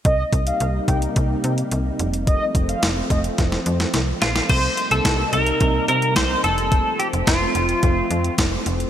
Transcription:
<<
  \new Staff \with { instrumentName = "Analog polysynth" } { \time 4/4 \key c \dorian \tempo 4 = 108 ees''8 r16 f''8 r16 g''16 r2 r16 | ees''8 r16 f''8 r16 ees''16 r2 r16 | r1 | r1 | }
  \new Staff \with { instrumentName = "Clean electric guitar" } { \time 4/4 \key c \dorian r1 | r2. r8 f'8 | c''8. a'8. bes'4 bes'8 c''8 a'8~ | a'8 g'8 f'2 r4 | }
  \new Staff \with { instrumentName = "String machine" } { \time 4/4 \key c \dorian <c g bes ees'>2.~ <c g bes ees'>8 <f a c'>8~ | <f a c'>1 | <c g bes ees'>2.~ <c g bes ees'>8 <f a c'>8~ | <f a c'>1 | }
  \new Staff \with { instrumentName = "FM bass" } { \clef bass \time 4/4 \key c \dorian c,8 c,8 c,8 c,8 c,8 c8 c,8 f,,8~ | f,,8 f,,8 f,,8 f,,8 f,,8 f,8 c,8 bes,,8 | c,8 r16 c,16 c,8 c,8 c,8 c8 c,8 f,,8~ | f,,8 r16 f,,16 f,,8 f,,8 f,,8 f,8 f,,8 f,,8 | }
  \new DrumStaff \with { instrumentName = "Drums" } \drummode { \time 4/4 <hh bd>8 <hh bd>16 hh16 hh8 <hh bd>16 hh16 <hh bd>8 hh16 hh16 hh8 hh16 hh16 | <hh bd>8 <hh bd>16 hh16 <hh sn>8 <hh bd>16 hh16 <hh bd sn>16 sn16 hh16 <hh sn>16 <hh sn>8 <hh sn>16 <hh sn>16 | <cymc hh bd>8 hh16 hh16 <hh bd sn>8 hh16 hh16 <hh bd>8 hh16 hh16 <hh bd sn>8 hh16 hh16 | <hh bd>8 hh16 hh16 <hh bd sn>8 hh16 hh16 <hh bd>8 hh16 hh16 <hh bd sn>8 hh16 hh16 | }
>>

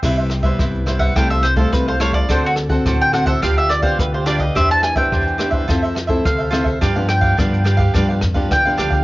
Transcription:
<<
  \new Staff \with { instrumentName = "Mandolin" } { \time 4/4 \key c \major \tempo 4 = 106 r4. r16 fis''16 g''16 e''16 c''16 a'16 b'16 c''16 des''16 d''16 | c''16 fis'16 r8. g''16 fis''16 e''16 f''16 e''16 d''16 c''16 b'16 c''16 d''16 ees''16 | e''16 a''16 aes''16 g''4 r4 r16 f''4~ | f''8 g''8 r2 g''4 | }
  \new Staff \with { instrumentName = "Cavaquinho" } { \time 4/4 \key c \major <e' b' c'' e''>16 <b' c'' e''>16 r16 <b' c'' e''>16 <e' b' c'' e''>8 <e' b' c'' e''>16 <b' c'' e''>16 <e' a' c'' f''>16 <a' c'' f''>16 r16 <a' c'' f''>8 <a' c'' f''>16 <e' a' c'' f''>16 <a' c'' f''>16 | <d' a' c'' fis''>16 <a' c'' fis''>16 r16 <a' c'' fis''>16 <d' a' c'' fis''>8 <d' a' c'' fis''>16 <a' c'' fis''>16 <d' g' b' f''>16 <g' b' f''>16 r16 <g' b' f''>8 <g' b' f''>16 <d' g' b' f''>16 <g' b' f''>16 | <g' b' c'' e''>16 <b' c'' e''>16 r16 <b' c'' e''>16 <g' b' c'' e''>8 <g' b' c'' e''>16 <b' c'' e''>16 <f' a' c'' e''>16 <a' c'' e''>16 r16 <a' c'' e''>8 <a' c'' e''>16 <f' a' c'' e''>16 <a' c'' e''>16 | <d' g' b' f''>16 <g' b' f''>16 r16 <g' b' f''>16 <d' g' b' f''>8 <d' g' b' f''>16 <g' b' f''>16 <d' g' b' f''>16 <g' b' f''>16 r16 <g' b' f''>8 <g' b' f''>16 <d' g' b' f''>16 <g' b' f''>16 | }
  \new Staff \with { instrumentName = "Nylon-string guitar" } { \time 4/4 \key c \major << { <g b e'>8. <g b e'>8. <g b e'>8 <g a e'>8 r16 <g a e'>8. <g a e'>8 | <c' fis' a'>8. <c' fis' a'>8. <c' fis' a'>8 <b f' g'>8. <b f' g'>8. <b f' g'>16 r16 | <b d' g'>8. <b d' g'>8. <b d' g'>8 <c' e' a'>8 r16 <c' e' a'>8. <c' e' a'>8 | <f b d'>16 <f b d'>8. <f b d'>8 <f b d'>16 r16 <f b d'>8 r16 <f b d'>8 <f b d'>8. | } \\ { c4 g,4 c4 c4 | d4 a,4 d4 d4 | e4 e4 f4 c4 | g,4 d4 g,4 d4 | } >> }
  \new Staff \with { instrumentName = "Upright bass" } { \clef bass \time 4/4 \key c \major c,4 c,4 c,4 c,4 | d,4 d,4 d,4 d,4 | e,4 e,4 f,4 d,4 | g,4 g,4 g,8 f,8 e,8 d,8 | }
  \new DrumStaff \with { instrumentName = "Drums" } \drummode { \time 4/4 <cymc bd ss>8 <hh ss>16 bd16 <hh bd ss>16 hh16 <hh ss>16 <hh bd>16 <hh bd ss>16 hh16 <hh ss>16 <hh bd>16 <hh bd ss>8 <hh ss>16 bd16 | <hh bd ss>8 <hh ss>16 bd16 <hh bd ss>16 hh16 <hh ss>16 <hh bd>16 <hh bd ss>16 hh16 <hh ss>16 bd16 <hh bd ss>8 <hh ss>16 <hh bd>16 | <hh bd ss>8 <hh ss>16 bd16 <hh bd ss>16 hh16 <hh ss>16 <hh bd>16 <hh bd ss>16 hh16 <hh ss>16 <hh bd>16 <hh bd ss>8 <hh ss>16 bd16 | <hh bd ss>8 <hh ss>16 bd16 <hh bd ss>16 hh16 <hh ss>16 <hh bd>16 <hh bd ss>16 hh16 <hh ss>16 bd16 <hh bd ss>8 <hh ss>16 <hh bd>16 | }
>>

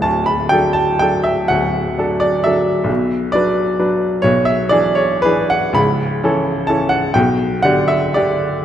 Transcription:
<<
  \new Staff \with { instrumentName = "Grand piano" } { \time 6/8 \key d \major \tempo 4. = 42 a''16 b''16 g''16 a''16 g''16 e''16 fis''8. d''16 e''8~ | e''8 d''4 cis''16 e''16 d''16 cis''16 b'16 fis''16 | b''4 a''16 fis''16 g''8 fis''16 e''16 d''8 | }
  \new Staff \with { instrumentName = "Grand piano" } { \time 6/8 \key d \major <d,, d,>8 <fis d' a'>8 <fis d' a'>8 <d,, d,>8 <fis d' a'>8 <fis d' a'>8 | <b,, b,>8 <fis d' b'>8 <fis d' b'>8 <b,, b,>8 <e d' gis'>8 <e d' gis'>8 | <cis,, cis,>8 <e cis' a'>8 <e cis' a'>8 <b,, b,>8 <d d' g'>8 <d d' g'>8 | }
>>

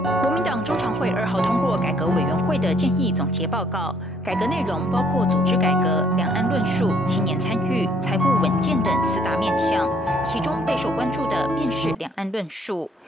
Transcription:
<<
  \new Staff \with { instrumentName = "Harp" } { \time 3/4 \key fis \minor \tempo 4 = 93 << { <fis'' a''>4 d''4 cis''4 | a'2. | b''4 a''4 fis''4 | fis''4 cis''2 |
cis'''4 b''4 a''4 | a''4 e''2 | } \\ { <fis' a' cis''>4 <fis' b'>4 <eis' gis'>4 | <cis' fis'>2.~ | <cis' fis'>2.~ | <cis' fis'>2. |
r2. | r2. | } >> }
  \new Staff \with { instrumentName = "Harp" } { \time 3/4 \key fis \minor <a,, fis cis'>8 <a cis'>8 b,,8 <fis b>8 cis,8 <eis b>8 | <fis, cis fis a>2. | <fis,, fis,>16 cis16 fis16 cis'16 fis16 fis'16 cis''16 fis'16 cis''16 fis'16 cis'16 fis16 | a,,16 a,16 cis16 fis16 cis'16 fis16 fis'16 cis'16 fis'16 cis'16 fis16 cis16 |
a,,16 e,16 e16 a16 cis'16 e'16 a'16 cis''16 a'16 e'16 cis'16 e16 | cis,16 cis16 e16 a16 cis'16 e'16 a'16 cis''16 a'16 e'16 cis'16 e16 | }
>>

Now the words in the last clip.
国民党中常会二号通过改革委员会的建议总结报告，改革内容包括组织改革、两岸论述、青年参与、财务稳健等四大面向。其中备受关注的便是两岸论述。